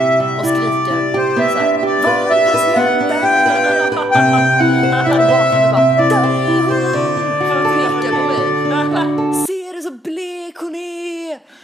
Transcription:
0.00 1.47 C3 medium
0.00 0.20 G3 soft
0.00 0.42 E4 medium
0.00 0.67 G4 medium
0.00 0.19 E5 loud
0.20 1.59 G3 medium
0.20 0.42 E5 medium
0.43 0.89 E4 medium
0.43 1.17 D5 medium
0.67 1.14 G4 medium
0.90 1.46 E4 medium
1.14 1.83 G4 medium
1.14 1.39 C5 medium
1.36 2.75 B3 medium
1.36 1.75 E5 loud
1.60 2.99 D4 medium
1.77 1.83 E5 medium
1.83 2.31 G4 medium
1.83 2.32 D5 medium
2.07 2.53 B4 medium
2.30 3.23 G4 medium
2.30 2.78 E5 loud
2.54 3.45 B4 medium
2.76 4.24 B3 medium
2.76 3.24 F#5 medium
3.01 4.24 D4 medium
3.23 3.69 G4 medium
3.23 3.88 G5 loud
3.46 3.91 B4 medium
3.69 4.60 G4 medium
3.92 4.24 B4 medium
4.11 5.51 C3 medium
4.11 4.60 G5 loud
4.38 5.75 C4 medium
4.58 5.05 E4 medium
4.58 5.06 F#5 medium
4.83 5.27 C5 medium
5.04 5.98 E4 medium
5.04 5.11 E5 loud
5.09 5.17 D5 medium
5.18 5.71 E5 loud
5.29 6.22 C5 medium
5.52 7.03 C3 medium
5.75 7.04 C4 medium
5.75 5.99 E5 medium
5.98 6.46 E4 medium
5.98 6.72 D5 medium
6.23 6.70 C5 medium
6.47 7.04 E4 medium
6.70 6.94 C5 medium
6.70 7.04 C5 medium
6.93 8.37 D3 medium
6.93 8.87 D5 medium
7.17 8.65 D4 medium
7.40 7.89 F#4 medium
7.65 8.12 A4 medium
7.89 8.91 F#4 medium
8.13 9.17 A4 medium
8.37 9.46 D3 medium
8.65 9.46 D4 medium
8.91 9.45 F#4 medium
9.18 9.46 A4 medium

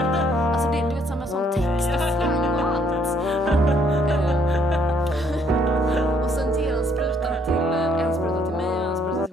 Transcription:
0.00 1.20 D#2 medium
0.00 3.51 G3 soft
0.00 2.20 A#3 soft
0.00 0.34 C4 medium
0.00 3.52 D4 soft
0.00 3.54 F4 medium
0.32 0.91 A#3 medium
1.24 muted upright bass stroke soft
1.29 1.63 G3 medium
1.57 3.47 A#1 medium
1.62 3.25 F3 medium
2.21 3.51 A#3 soft
2.21 3.48 C4 soft
2.21 3.53 D#4 soft
3.23 3.57 G3 medium
3.46 5.46 G#3 medium
3.46 5.47 C4 soft
3.51 5.44 D2 medium
3.51 5.49 D4 soft
3.56 4.24 G#3 medium
3.56 5.51 F4 medium
4.22 5.13 F3 medium
5.12 5.23 D3 soft
5.22 7.19 D#3 medium
5.48 7.45 B1 medium
5.48 7.48 A3 medium
5.48 7.46 B3 soft
5.48 7.49 D#4 soft
5.48 7.47 F#4 medium
6.47 6.95 A4 soft
6.72 7.16 B4 soft
6.98 7.29 D#5 soft
7.23 7.58 F#5 soft
7.47 9.27 E2 medium
7.47 9.27 E3 soft
7.47 9.10 B3 soft
7.47 9.27 D4 soft
7.47 9.27 F#4 soft
7.53 8.20 E3 medium
8.18 8.49 F#3 medium
8.51 9.19 F#3 medium
9.12 9.27 B3 soft
9.12 9.27 E4 soft
9.18 9.27 G3 medium

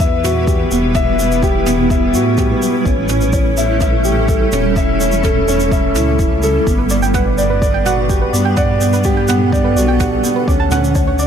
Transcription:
0.00 0.64 E2 loud
0.00 2.82 G3 medium
0.00 0.71 B3 medium
0.00 2.82 B3 medium
0.00 6.63 E4 medium
0.00 2.82 B4 medium
0.00 2.88 B4 medium
0.00 0.95 E5 medium
0.00 0.91 F#5 medium
0.24 0.37 F#4 medium
0.24 mid tom medium
0.24 shaker medium
0.47 0.70 G4 medium
0.47 kick loud
0.47 shaker medium
0.71 2.15 E1 medium
0.71 0.94 B3 medium
0.71 shaker medium
0.95 1.09 E5 loud
0.95 kick loud
0.95 mid tom medium
0.95 shaker medium
1.19 1.42 B3 medium
1.19 shaker medium
1.32 shaker soft
1.43 1.66 G4 loud
1.43 kick loud
1.43 shaker medium
1.66 1.89 B3 loud
1.66 mid tom medium
1.66 shaker medium
1.90 2.13 E5 medium
1.90 kick loud
1.90 shaker medium
2.14 2.54 A2 medium
2.14 2.28 F#4 medium
2.14 shaker medium
2.38 2.61 G4 medium
2.38 kick loud
2.38 mid tom medium
2.38 shaker medium
2.62 2.85 B3 medium
2.62 shaker medium
2.85 4.45 A1 loud
2.85 10.43 G3 medium
2.85 6.62 A3 medium
2.85 6.63 C#4 medium
2.85 3.08 C#4 medium
2.85 6.62 A4 medium
2.85 kick medium
2.85 shaker soft
3.09 3.32 C#4 medium
3.09 mid tom medium
3.09 shaker medium
3.21 shaker soft
3.33 3.56 C#5 medium
3.33 kick loud
3.33 shaker medium
3.57 3.80 E5 medium
3.57 shaker medium
3.81 4.04 E5 medium
3.81 kick loud
3.81 mid tom medium
3.81 shaker medium
4.04 4.18 G4 medium
4.04 shaker medium
4.28 4.51 A4 medium
4.28 kick loud
4.28 shaker medium
4.52 5.97 E1 medium
4.52 4.75 C#4 medium
4.52 mid tom medium
4.52 shaker medium
4.76 4.90 E5 loud
4.76 kick loud
4.76 shaker soft
5.00 5.23 C#4 medium
5.00 shaker medium
5.12 shaker soft
5.24 5.46 A4 loud
5.24 kick loud
5.24 mid tom medium
5.24 shaker medium
5.48 5.70 C#4 loud
5.48 shaker medium
5.60 shaker soft
5.71 5.94 E5 medium
5.71 kick loud
5.71 shaker medium
5.95 6.19 C#2 medium
5.95 6.09 E4 medium
5.95 mid tom medium
5.95 shaker medium
6.19 6.27 E1 medium
6.19 6.42 E4 medium
6.19 kick loud
6.19 shaker soft
6.31 6.60 C#2 medium
6.43 6.66 A4 loud
6.43 shaker medium
6.67 8.26 G1 loud
6.67 6.89 B3 medium
6.67 10.44 B3 medium
6.67 10.44 D4 medium
6.67 8.55 B4 medium
6.67 11.27 F#5 medium
6.67 kick loud
6.67 shaker medium
6.78 6.85 B4 medium
6.90 7.13 B3 medium
6.90 6.93 D5 medium
6.90 shaker medium
7.02 7.07 G5 loud
7.02 shaker soft
7.14 7.37 B4 medium
7.14 7.21 F#5 loud
7.14 kick loud
7.14 mid tom medium
7.14 shaker medium
7.38 7.60 D5 medium
7.38 shaker medium
7.50 7.57 B4 medium
7.61 7.84 D5 medium
7.61 7.65 D5 medium
7.61 kick loud
7.61 shaker medium
7.74 7.78 G5 loud
7.85 7.99 F#4 medium
7.85 7.92 F#5 loud
7.85 mid tom medium
7.85 shaker medium
8.09 8.32 G4 medium
8.09 kick loud
8.09 shaker medium
8.21 8.28 B4 medium
8.33 9.77 G2 medium
8.33 8.56 B3 medium
8.33 8.36 D5 medium
8.33 shaker medium
8.45 8.50 G5 medium
8.57 10.46 A4 medium
8.57 8.71 D5 loud
8.57 8.64 F#5 loud
8.57 kick loud
8.57 mid tom medium
8.57 shaker medium
8.81 9.03 B3 medium
8.81 shaker medium
8.93 9.00 B4 medium
8.93 shaker soft
9.04 9.27 G4 loud
9.04 9.07 D5 medium
9.04 kick loud
9.04 shaker medium
9.17 9.21 G5 loud
9.28 9.51 B3 loud
9.28 9.35 F#5 loud
9.28 mid tom medium
9.28 shaker medium
9.52 9.75 D5 medium
9.52 kick loud
9.52 shaker medium
9.64 9.71 B4 medium
9.76 10.17 B1 medium
9.76 9.90 F#4 medium
9.76 9.79 D5 medium
9.76 shaker medium
9.88 9.93 G5 medium
10.00 10.23 G4 medium
10.00 10.07 F#5 loud
10.00 kick loud
10.00 mid tom medium
10.00 shaker medium
10.23 10.46 B3 medium
10.23 shaker medium
10.36 10.42 B4 medium
10.48 11.27 D2 loud
10.48 11.27 D3 medium
10.48 11.27 A3 medium
10.48 10.70 C#4 medium
10.48 10.50 D5 medium
10.48 11.27 C#6 medium
10.48 kick loud
10.48 shaker medium
10.60 10.64 A5 loud
10.71 10.94 C#4 medium
10.71 10.78 F#5 loud
10.71 mid tom medium
10.71 shaker medium
10.84 shaker soft
10.95 11.18 C#5 medium
10.95 kick loud
10.95 shaker medium
11.07 11.14 C#5 medium
11.19 11.27 D5 medium
11.19 11.22 D5 medium
11.19 shaker medium

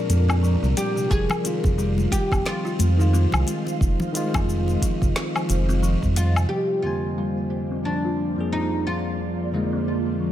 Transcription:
0.00 1.08 A#2 medium
0.00 1.09 G#3 medium
0.00 1.10 D4 loud
0.00 1.06 F4 medium
0.00 0.85 G#4 loud
0.00 1.07 A#4 medium
0.00 1.07 D5 medium
0.00 1.06 A#5 medium
0.09 0.56 F2 loud
0.09 closed hi-hat medium
0.09 muted conga medium
0.09 shaker medium
0.29 0.42 C4 loud
0.29 low woodblock medium
0.29 shaker soft
0.43 0.61 F3 medium
0.43 shaker soft
0.62 0.74 C2 loud
0.62 0.94 G3 medium
0.62 shaker soft
0.77 1.12 G4 loud
0.77 closed hi-hat medium
0.77 muted conga soft
0.77 shaker medium
0.96 1.09 C3 medium
0.96 shaker soft
1.10 1.26 F1 medium
1.10 1.43 F3 medium
1.10 6.46 F4 medium
1.10 2.11 G#4 loud
1.10 6.46 C5 medium
1.10 6.46 D#5 medium
1.10 6.46 F5 loud
1.10 kick loud
1.10 shaker soft
1.30 low conga medium
1.30 low woodblock medium
1.30 shaker soft
1.43 2.93 D#3 medium
1.43 1.76 C4 medium
1.43 2.95 F4 medium
1.43 closed hi-hat loud
1.43 high conga soft
1.43 shaker medium
1.64 2.07 F1 medium
1.64 kick loud
1.64 low conga medium
1.64 shaker soft
1.78 1.97 G3 loud
1.78 shaker soft
1.98 high conga medium
1.98 shaker soft
2.12 2.43 G4 loud
2.12 kick medium
2.12 closed hi-hat loud
2.12 shaker medium
2.31 2.43 F1 medium
2.31 2.45 C4 loud
2.31 kick loud
2.31 high conga soft
2.31 low woodblock medium
2.31 shaker soft
2.45 2.63 F3 medium
2.45 5.79 F4 medium
2.45 snare medium
2.45 muted conga medium
2.45 shaker soft
2.65 2.97 F4 loud
2.65 shaker soft
2.79 3.26 F2 loud
2.79 closed hi-hat medium
2.79 high conga medium
2.79 shaker medium
2.97 4.10 D#3 medium
2.97 4.11 G#3 medium
2.97 3.12 D#4 medium
2.97 shaker soft
3.01 4.12 F4 medium
3.13 3.32 C4 medium
3.13 shaker soft
3.32 3.44 C2 loud
3.32 low conga medium
3.32 low woodblock medium
3.32 shaker soft
3.47 closed hi-hat loud
3.47 muted conga medium
3.47 shaker medium
3.67 muted conga soft
3.67 shaker soft
3.81 3.96 F1 medium
3.81 kick loud
3.81 shaker soft
4.00 low conga medium
4.00 shaker soft
4.13 6.48 D#3 medium
4.13 4.33 G#3 medium
4.13 6.49 G#3 medium
4.13 6.50 F4 loud
4.13 closed hi-hat loud
4.13 high conga soft
4.13 shaker medium
4.34 4.77 F1 medium
4.34 4.80 C4 loud
4.34 kick loud
4.34 muted conga medium
4.34 low conga medium
4.34 low woodblock medium
4.34 shaker soft
4.49 shaker soft
4.68 high conga medium
4.68 shaker soft
4.82 5.01 F3 medium
4.82 kick medium
4.82 closed hi-hat loud
4.82 shaker medium
5.02 5.13 F1 medium
5.02 kick medium
5.02 high conga soft
5.02 shaker soft
5.16 5.34 C4 medium
5.16 snare medium
5.16 shaker soft
5.35 5.48 F3 medium
5.35 low woodblock medium
5.35 shaker soft
5.49 5.96 F1 loud
5.49 closed hi-hat medium
5.49 muted conga medium
5.49 shaker medium
5.69 5.81 C4 loud
5.69 shaker soft
5.83 6.00 F3 medium
5.83 shaker soft
6.02 6.46 F2 medium
6.02 6.34 G3 medium
6.02 kick medium
6.02 shaker soft
6.16 6.48 F4 medium
6.16 closed hi-hat medium
6.16 muted conga medium
6.16 shaker medium
6.36 6.49 C3 medium
6.36 low woodblock medium
6.36 shaker soft
6.49 10.32 F3 medium
6.49 6.82 F3 medium
6.49 10.32 A#3 medium
6.49 10.32 F4 medium
6.49 6.82 G4 medium
6.49 10.32 C5 medium
6.49 10.32 D5 medium
6.49 shaker soft
6.71 shaker soft
6.82 8.33 F2 medium
6.82 8.34 D3 medium
6.82 8.34 A#3 medium
6.82 7.16 C4 medium
6.82 7.46 F4 medium
6.82 shaker medium
6.87 8.35 G#5 medium
7.04 shaker soft
7.18 7.36 G3 medium
7.18 shaker soft
7.38 shaker soft
7.52 shaker medium
7.71 7.84 C4 medium
7.85 8.03 F3 medium
7.85 8.48 D4 medium
8.05 8.36 F4 medium
8.37 9.49 F2 medium
8.37 9.50 F3 medium
8.37 9.50 A#3 medium
8.37 8.51 D4 medium
8.37 9.51 G#4 medium
8.52 8.71 C4 medium
8.52 8.84 D#4 medium
8.87 10.32 F4 medium
9.52 10.32 F2 medium
9.52 10.32 D3 medium
9.52 9.72 G#3 medium
9.52 10.32 G#3 medium
9.52 10.32 A#3 medium
9.73 10.19 C4 medium
10.20 10.32 F3 medium

